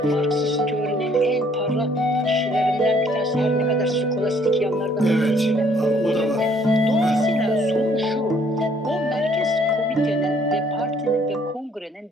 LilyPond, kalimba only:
<<
  \new Staff \with { instrumentName = "Kalimba" } { \time 6/8 \key d \major \tempo 4. = 73 << { <d'' d'''>8 fis''4 d''8 d''8 d'''8~ | d'''8 e''4 d''8 b'8 b''8~ | b''8 e''4 d''8 b'8 b''8~ | b''8 d''4 a'8 a'8 a''8~ |
a''8 d''4 a'8 a'8 a''8~ | a''8 a''4 e''8 e''8 e'''8~ | e'''8 fis''4 d''8 d''8 d'''8 | } \\ { d'4 fis''4 b'4 | b4 e''4 a'4 | b4 e''4 a'4 | a4 d''4 fis'4 |
a4 d''4 fis'4 | e'4 a''4 d''4 | d'4 fis''4 b'4 | } >> }
  \new Staff \with { instrumentName = "Kalimba" } { \clef bass \time 6/8 \key d \major d2. | d2. | d2. | d2. |
d2. | d2. | d2. | }
>>